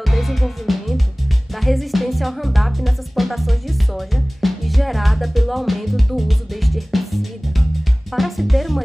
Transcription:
0.06 C#2, kick, crash
0.25 closed hi-hat
0.37 kick, closed hi-hat
0.57 muted fingered electric bass stroke, closed hi-hat
0.68 muted fingered electric bass stroke, snare
0.87 D#2, closed hi-hat
0.99 kick, closed hi-hat
1.18 C#2, closed hi-hat
1.31 kick, closed hi-hat
1.49 muted fingered electric bass stroke, snare, closed hi-hat
1.61 C#2, kick, closed hi-hat
1.81 closed hi-hat
1.94 muted fingered electric bass stroke, snare
2.12 D#2, closed hi-hat
2.24 closed hi-hat
2.43 C2, closed hi-hat
2.56 C#2, kick, closed hi-hat
2.74 closed hi-hat
2.86 kick, closed hi-hat
3.06 muted fingered electric bass stroke, closed hi-hat
3.18 muted fingered electric bass stroke, snare
3.37 D#2, closed hi-hat
3.49 kick, closed hi-hat
3.67 C#2, closed hi-hat
3.80 kick, closed hi-hat
3.99 muted fingered electric bass stroke, closed hi-hat
4.11 C#2, kick, closed hi-hat
4.30 closed hi-hat
4.43 muted fingered electric bass stroke, snare
4.62 D#2, closed hi-hat
4.74 kick, closed hi-hat
4.93 D2, closed hi-hat
5.05 D#2, kick, closed hi-hat
5.24 closed hi-hat
5.36 kick, closed hi-hat
5.56 muted fingered electric bass stroke, closed hi-hat
5.68 muted fingered electric bass stroke, snare
5.87 G#2, closed hi-hat
5.99 kick, closed hi-hat
6.18 D#2, closed hi-hat
6.30 kick, closed hi-hat
6.49 muted fingered electric bass stroke, snare, closed hi-hat
6.62 D#2, kick, closed hi-hat
6.80 closed hi-hat
6.93 muted fingered electric bass stroke, snare
7.12 G#2, closed hi-hat
7.24 closed hi-hat
7.43 D2, closed hi-hat
7.55 D#2, kick, closed hi-hat
7.75 closed hi-hat
7.86 kick, closed hi-hat
8.06 muted fingered electric bass stroke, closed hi-hat
8.18 muted fingered electric bass stroke, snare
8.38 G#2, closed hi-hat
8.50 kick, open hi-hat
8.69 D#2, closed hi-hat

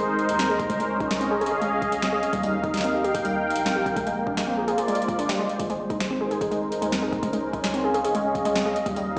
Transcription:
Already playing: G#1 G#3 D#4 A#4 C5
0.19 closed hi-hat
0.29 D#2, closed hi-hat
0.39 C4, snare, closed hi-hat
0.49 G#4
0.59 kick, closed hi-hat
0.70 C#2 G#3 C#4, kick, closed hi-hat
0.80 G#3, closed hi-hat
0.89 D#5
1.00 D#4, kick, closed hi-hat
1.11 G#3, snare, closed hi-hat
1.18 C4 G#4, closed hi-hat
1.31 G#4
1.41 G#4 F5, closed hi-hat
1.46 closed hi-hat
1.51 G#1 G#4
1.61 G#3, closed hi-hat
1.72 C#2
1.82 kick, closed hi-hat
1.92 closed hi-hat
2.02 C4, snare, closed hi-hat
2.13 G#4
2.23 closed hi-hat
2.33 D#2 G3 D#4, kick, closed hi-hat
2.43 G3 A#4, closed hi-hat
2.64 D#4, kick, closed hi-hat
2.74 G3, snare, closed hi-hat
2.77 snare
2.81 C4, snare, closed hi-hat
2.94 G4 G5
3.04 G4, closed hi-hat
3.14 G4, kick, closed hi-hat
3.25 G3, closed hi-hat
3.50 closed hi-hat
3.56 A#1, closed hi-hat
3.66 C4, snare, closed hi-hat
3.76 G4
3.86 kick, closed hi-hat
3.96 A#1 G#3 A#3, kick, closed hi-hat
4.06 G#3, closed hi-hat
4.27 D4, kick
4.37 G#3, snare, closed hi-hat
4.43 C5
4.47 C4 F4
4.57 G#4
4.68 G#4 D5, closed hi-hat
4.78 F1 G#4, closed hi-hat
4.88 G#3, closed hi-hat
4.95 F1, closed hi-hat
5.02 closed hi-hat
5.08 kick, closed hi-hat
5.19 F1 D4, closed hi-hat
5.29 G3, snare, closed hi-hat
5.39 G#3
5.49 closed hi-hat
5.59 G#1 G#3, kick, closed hi-hat
5.70 G#3, closed hi-hat
5.90 D#4, kick, closed hi-hat
6.00 G#3 A#4, snare, closed hi-hat
6.10 C4 D#4
6.21 G#4
6.31 G#4, closed hi-hat
6.41 G#4, kick, closed hi-hat
6.51 G#3, closed hi-hat
6.72 closed hi-hat
6.82 D#2 G#3, closed hi-hat
6.92 C4, snare, closed hi-hat
7.02 G#4
7.13 kick, closed hi-hat
7.23 C#2 G#3 C#4, kick, closed hi-hat
7.33 G#3, closed hi-hat
7.53 D#4, kick, closed hi-hat
7.64 G#3, snare, closed hi-hat
7.72 C4 F5, closed hi-hat
7.78 G#4
7.84 G#4
7.94 G#4 D#5, closed hi-hat
8.04 G#1 G#4, closed hi-hat
8.15 G#3, closed hi-hat
8.25 C#2
8.35 kick, closed hi-hat
8.45 G#3, closed hi-hat
8.55 C4, snare, closed hi-hat
8.66 G#4
8.76 closed hi-hat
8.86 D#2 G3 D#4, kick, closed hi-hat
8.96 G3, closed hi-hat

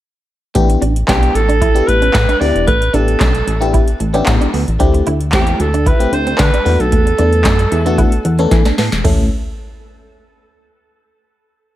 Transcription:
0.55 A1 A3 B3 D4 E4 G4, kick, closed hi-hat
0.69 muted clean electric guitar stroke, closed hi-hat
0.81 A1 D4, closed hi-hat
0.96 closed hi-hat
1.08 B1 B3 C#4 D4 E4 G4, kick, snare, clap, closed hi-hat
1.22 muted clean electric guitar stroke, closed hi-hat
1.35 A1 A4, closed hi-hat
1.49 D4, closed hi-hat
1.61 E4, kick, closed hi-hat
1.74 B3 D4 E4 G4, closed hi-hat
1.87 A1 B4, muted clean electric guitar stroke, closed hi-hat
2.02 C#4, closed hi-hat
2.14 A2, kick, snare, clap, closed hi-hat
2.29 D4, closed hi-hat
2.40 D2 B3 D4 E4 G4 D5, open hi-hat
2.55 E1, closed hi-hat
2.67 A1 A3 B4, kick, closed hi-hat
2.81 muted clean electric guitar stroke, closed hi-hat
2.94 A1 B3 D4 E4 G4 A4, closed hi-hat
3.08 closed hi-hat
3.20 B1 C#4, kick, snare, clap, closed hi-hat
3.34 muted clean electric guitar stroke, closed hi-hat
3.47 A1, closed hi-hat
3.61 B3 D4 E4 G4, closed hi-hat
3.74 E4, kick, closed hi-hat
3.88 closed hi-hat
4.00 A1, muted clean electric guitar stroke, closed hi-hat
4.14 B3 C#4 D4 E4 G4, closed hi-hat
4.26 A2, kick, snare, clap, closed hi-hat
4.41 D4, closed hi-hat
4.54 D2 B3, open hi-hat
4.68 A1, closed hi-hat
4.79 D2 A3 C4 D4 E4 G4, kick, closed hi-hat
4.94 muted clean electric guitar stroke, closed hi-hat
5.07 D2 E4, closed hi-hat
5.21 closed hi-hat
5.32 E2 A3 C4 E4 G4, kick, snare, clap, closed hi-hat
5.47 muted clean electric guitar stroke, closed hi-hat
5.59 D2 A4, closed hi-hat
5.74 D4, closed hi-hat
5.86 E4 B4, kick, closed hi-hat
5.99 A3 C4 E4 G4, closed hi-hat
6.12 D2 C5, muted clean electric guitar stroke, closed hi-hat
6.27 C4, closed hi-hat
6.38 D3 B4, kick, snare, clap, closed hi-hat
6.54 D4, closed hi-hat
6.65 E2 A3 B3 D4 F#4, open hi-hat
6.80 B1 A4, closed hi-hat
6.92 E2 A3, kick, closed hi-hat
7.06 muted clean electric guitar stroke, closed hi-hat
7.18 E2 A3 B3 D4 A4, closed hi-hat
7.33 closed hi-hat
7.45 F#2 C#4, kick, snare, clap, closed hi-hat
7.59 muted clean electric guitar stroke, closed hi-hat
7.72 E2 E5, closed hi-hat
7.86 A3 B3 D4 F#4, closed hi-hat
7.98 E4 F#5, kick, closed hi-hat
8.12 closed hi-hat
8.25 E2 F#5, muted clean electric guitar stroke, closed hi-hat
8.39 A3 B3 C#4 D4 A4, closed hi-hat
8.51 E3 G#5, kick, snare, closed hi-hat
8.65 D4, snare, closed hi-hat
8.78 A2 B3 A5, snare, open hi-hat
8.92 E1, snare, closed hi-hat
9.04 A1 A3 C#4 E4 A4, kick, floor tom, crash

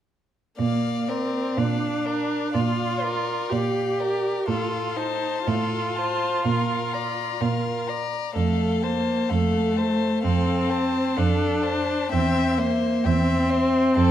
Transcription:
0.59 A#2 A#3 D5 F5
1.08 C4 A#4 D5
1.57 A#2 D4 D5 F5
2.05 A#4 D5
2.53 A#2 F4 D5 F5
3.03 A#4 D5
3.49 A#2 G4 D5 F5
3.99 A#4 D5
4.46 A2 F4 A4 F5
4.96 D#4 C5 A5
5.45 A2 F4 A4 F5
5.96 C5 A5
6.45 A#2 A#4 F5
6.94 D5 A#5
7.41 A#2 A#4 F5
7.88 D5 A#5
8.34 F2 A3 A4 F5
8.82 A#3 C5 A5
9.29 F2 A3 A4 F5
9.77 C5 A5
10.23 F2 C4 A4 F5
10.70 C5 A5
11.17 F2 D4 A4 F5
11.63 C5 A5
12.11 E2 C4 E5 G5
12.58 A#3 C5 E5
13.04 E2 C4 E5 G5
13.50 C5 E5
13.95 F2 A4 A5

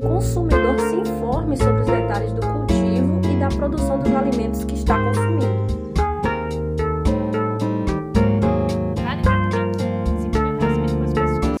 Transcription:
Already playing: A#1 A#2 C#4 G4 A4
0.23 kick, closed hi-hat
0.50 D2 D3 C4 F4 A4 C5, kick, closed hi-hat
0.78 A#4, cross-stick, closed hi-hat
1.05 C4 F4, closed hi-hat
1.32 A1, kick, closed hi-hat
1.59 A1 A2 A4, kick, cross-stick, closed hi-hat
1.86 A1 C4 F4 A#4, closed hi-hat
2.14 closed hi-hat
2.41 G#4, kick, closed hi-hat
2.68 F#2 F#3 A#3 E4 G#4, kick, cross-stick, closed hi-hat
2.96 closed hi-hat
3.23 A#3 E4 G#4, closed hi-hat
3.50 C#2, kick, cross-stick, closed hi-hat
3.77 C#2 C#3, kick, closed hi-hat
4.05 C#2 A#3 E4 G#4, closed hi-hat
4.32 cross-stick, closed hi-hat
4.59 kick, closed hi-hat
4.86 G#2 G#3 C4 G4 A#4 C5, kick, closed hi-hat
5.14 A#4, cross-stick, closed hi-hat
5.41 C4 G4 A#4, closed hi-hat
5.68 D#2, kick, closed hi-hat
5.96 D#2 D#3 G#4, kick, cross-stick, closed hi-hat
6.23 D#2 C4 G4 A#4, closed hi-hat
6.51 closed hi-hat
6.78 A4, kick, closed hi-hat
7.05 A2 G3 C4 D#4, kick, cross-stick, closed hi-hat
7.33 A4, closed hi-hat
7.60 G3 C4 D#4, closed hi-hat
7.87 D#3 G4, kick, cross-stick, closed hi-hat
8.14 G#2 F#3 A#3 C4 A#4, kick, closed hi-hat
8.41 D#2 F#3 A#3 C4 G#4, closed hi-hat
8.69 cross-stick, closed hi-hat
8.96 F3 A#3 C4, kick, closed hi-hat
9.23 G2 C5, kick, closed hi-hat
9.51 A#4, cross-stick, closed hi-hat
9.78 F3 A#3 C4, closed hi-hat
10.05 D2, kick, closed hi-hat
10.33 D2 D3 A4, kick, cross-stick, closed hi-hat
10.60 D2 F3 A#3 C4 A#4, closed hi-hat
10.88 closed hi-hat
11.15 A4, kick, closed hi-hat
11.42 E2 E3 A#3 D4 G4, kick, cross-stick, closed hi-hat

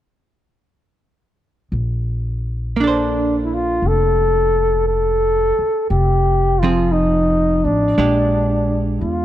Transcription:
1.72 A#1
2.76 A#3 D4
2.82 D4 A4
2.87 C5
3.44 E4
3.54 F4
3.82 F1
3.87 A4
4.87 A4
5.59 muted upright bass stroke
5.90 F1 G4
6.59 F3 F4
6.63 C4 G#4
6.92 D#4
7.64 A1 D4
7.98 A#1 G#3 D4 G4
9.01 E2 F4

